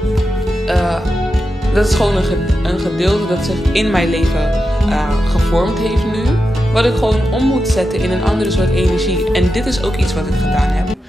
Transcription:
0.00 0.18 G#1 medium
0.00 0.75 F#2 medium
0.00 1.61 A3 medium
0.00 0.46 A4 medium
0.17 0.42 F#1 medium
0.17 1.32 F#3 medium
0.17 kick loud
0.47 0.94 F#1 medium
0.47 1.91 A4 medium
0.76 1.97 F#2 medium
0.76 kick loud
1.05 1.28 E1 medium
1.05 1.97 F#4 medium
1.34 1.57 F#1 medium
1.34 1.91 F#3 medium
1.34 kick medium
1.62 1.86 F#1 medium
1.62 1.97 A3 medium
1.91 2.27 E1 medium
1.91 3.07 E3 medium
1.91 2.78 G#4 medium
1.91 kick loud
2.20 2.48 C#4 medium
2.35 2.47 G#1 medium
2.49 2.73 F#1 medium
2.49 3.63 C#4 medium
2.49 kick loud
2.78 3.26 F#1 medium
2.78 4.24 G#4 medium
3.08 4.23 E3 medium
3.08 kick loud
3.36 3.60 E1 medium
3.36 5.68 E4 medium
3.65 3.89 F#1 medium
3.65 3.94 C#4 medium
3.65 kick medium
3.94 4.18 F#1 medium
3.94 4.29 C#4 medium
4.23 4.58 E1 medium
4.23 5.39 E3 medium
4.23 5.09 G#4 medium
4.23 kick medium
4.53 6.32 B3 medium
4.66 4.80 F#1 medium
4.80 5.04 E1 medium
4.80 5.96 G#3 medium
4.80 kick loud
5.09 5.56 E1 medium
5.09 6.31 G#4 medium
5.38 8.89 E3 medium
5.38 kick loud
5.67 5.91 F#1 medium
5.67 7.98 E4 medium
5.96 6.20 G#1 medium
5.96 6.31 G#3 medium
5.96 kick medium
6.25 6.84 A1 medium
6.25 6.54 A2 medium
6.25 kick medium
6.55 7.68 A2 medium
6.55 7.39 A4 soft
6.82 8.56 C#4 medium
6.97 7.09 A1 medium
7.12 7.36 B1 medium
7.12 8.26 A3 medium
7.12 kick loud
7.39 7.87 A1 medium
7.39 8.86 A4 medium
7.69 8.85 A2 medium
7.69 kick loud
7.97 8.21 A1 medium
7.97 8.91 E4 medium
8.26 8.51 G#1 medium
8.26 9.14 A3 medium
8.26 kick medium
8.55 8.79 E1 medium
8.55 9.14 C#4 medium
8.85 9.21 F#1 medium
8.85 10.01 F#2 medium
8.85 9.71 A4 medium
8.85 kick medium
9.14 10.86 A3 soft
9.28 9.42 G#1 medium
9.42 9.66 F#1 medium
9.42 10.57 F#3 medium
9.42 kick loud
9.71 10.19 F#1 medium
9.71 10.94 A4 medium
10.01 10.94 F#2 medium
10.01 kick loud
10.29 10.53 E1 medium
10.29 10.94 F#4 soft
10.58 10.82 F#1 medium
10.58 10.94 F#3 medium
10.58 kick medium
10.87 10.94 F#1 medium
10.87 10.94 A3 medium

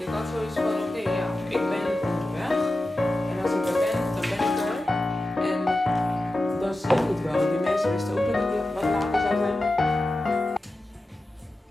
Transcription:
0.07 0.50 D#2 medium
0.56 0.91 F#3 soft
0.56 0.91 C#4 soft
0.56 0.91 D#4 medium
0.56 1.02 D#5 medium
1.06 1.47 A#1 medium
1.06 1.51 C#5 medium
1.54 1.87 F#3 soft
1.54 1.88 C#4 soft
1.54 1.88 D#4 medium
1.54 1.85 A#4 medium
1.85 2.46 C#5 medium
2.03 2.44 A#1 medium
2.50 2.83 F#3 soft
2.50 2.83 C#4 soft
2.50 2.83 D#4 medium
2.50 2.94 D#5 medium
2.98 3.38 A#1 medium
2.98 3.41 C#5 medium
3.44 3.77 F#3 medium
3.44 3.77 C#4 soft
3.44 3.78 D#4 medium
3.44 3.75 A#4 medium
3.75 4.35 C#5 medium
3.93 4.34 A#1 medium
4.39 4.73 F#3 medium
4.39 4.73 C#4 medium
4.39 4.73 D#4 medium
4.39 4.84 G#5 loud
4.88 5.30 A#1 medium
4.88 5.33 F#5 medium
5.36 5.70 F#3 medium
5.36 5.70 C#4 soft
5.36 5.70 D#4 medium
5.36 5.68 D#5 medium
5.67 6.29 F#5 medium
5.86 6.28 A#1 medium
6.34 6.68 F#3 medium
6.34 6.69 C#4 soft
6.34 6.69 D#4 medium
6.84 7.27 A#1 medium
7.34 7.69 F#3 soft
7.34 7.69 C#4 soft
7.34 7.69 D#4 medium
7.34 7.66 C#5 medium
7.66 7.83 D#5 medium
7.84 8.27 G#2 medium
7.84 8.16 B4 medium
8.17 8.33 C#5 medium
8.34 8.68 G#3 soft
8.34 8.68 B3 soft
8.34 8.68 F#4 medium
8.34 9.10 D#5 medium
8.82 9.24 D#2 medium
8.82 9.24 D#3 medium
8.82 9.13 F5 medium
9.14 9.30 F#5 loud
9.31 9.63 G#3 medium
9.31 9.64 B3 soft
9.31 9.64 F#4 medium
9.31 9.61 D#5 medium
9.61 9.77 F5 medium
9.78 10.19 D#2 medium
9.78 10.19 D#3 medium
9.78 10.53 F#5 loud
10.25 10.57 G#3 medium
10.25 10.57 B3 medium
10.25 10.57 F#4 medium
10.25 10.56 F5 medium

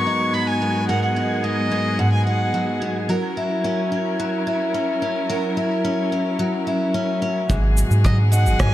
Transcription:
0.00 0.88 G#2 medium
0.00 0.34 F#3 medium
0.00 3.05 G#3 medium
0.00 0.61 B3 medium
0.00 3.05 B3 medium
0.00 3.06 F#4 medium
0.00 0.85 A#4 medium
0.00 0.89 A#4 medium
0.00 0.35 C#6 medium
0.00 7.51 G#6 medium
0.07 1.15 D#4 soft
0.34 1.43 F#3 medium
0.34 0.49 B5 medium
0.47 0.88 G#5 medium
0.62 1.70 B3 medium
0.89 1.98 G#2 medium
0.89 3.07 G#4 medium
0.89 3.09 A#4 medium
0.89 1.02 F#5 medium
1.03 1.45 F#5 medium
1.16 2.25 D#4 medium
1.44 2.54 F#3 medium
1.44 2.01 D#5 medium
1.71 2.80 B3 medium
1.99 3.15 G#2 medium
1.99 2.12 F#5 medium
2.13 2.26 G#5 medium
2.26 3.15 D#4 medium
2.26 2.78 F#5 medium
2.54 3.09 F#3 medium
2.82 3.15 B3 medium
3.09 4.19 F#3 medium
3.09 7.45 F#3 medium
3.09 7.45 C#4 medium
3.09 7.46 E4 medium
3.09 7.45 A#4 medium
3.09 5.30 A#4 medium
3.37 4.46 E4 medium
3.64 3.91 C#4 medium
3.92 4.73 C#4 medium
4.20 5.29 F#3 medium
4.47 5.56 E4 medium
4.74 5.01 C#4 medium
5.02 5.83 C#4 medium
5.30 6.39 F#3 medium
5.30 7.53 A#4 medium
5.57 6.66 E4 medium
5.85 6.11 C#4 medium
6.12 6.93 C#4 medium
6.39 8.04 F#3 medium
6.67 7.55 E4 medium
6.94 7.21 C#4 medium
7.22 7.55 C#4 medium
7.49 7.83 G#1 loud
7.49 8.58 G#2 medium
7.49 8.74 B2 medium
7.49 8.74 F#4 medium
7.49 8.74 G#4 medium
7.49 kick medium
7.49 shaker soft
7.77 shaker medium
7.91 8.47 G#2 loud
7.91 shaker soft
8.04 8.74 F#3 medium
8.04 8.17 D#5 medium
8.04 kick loud
8.04 shaker soft
8.32 8.74 D#4 medium
8.32 8.61 F#5 loud
8.32 shaker medium
8.46 8.55 G#1 medium
8.46 shaker soft
8.59 8.74 G#2 medium
8.59 8.74 G#5 loud
8.59 kick loud
8.59 cross-stick medium
8.59 shaker soft

